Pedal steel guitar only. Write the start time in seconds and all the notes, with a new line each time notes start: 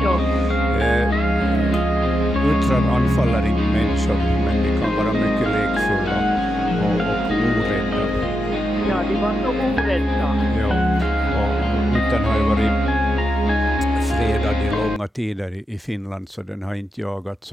Already playing: C#5
0.19 D#5
0.50 F5
0.82 G#5
1.12 F5
1.60 D#5
1.74 D#5
2.36 C#5
4.84 C5
5.15 D#5
5.46 F5
5.77 G#5
6.07 F#5
7.00 F5
7.31 D#5
7.92 D#5
9.78 G#5
9.85 A#5
9.92 G#5
10.71 F#5
11.02 F5
11.95 D#5
12.26 C#5
12.57 F5
12.88 G#5
13.18 A#5
13.49 G#5
14.73 C5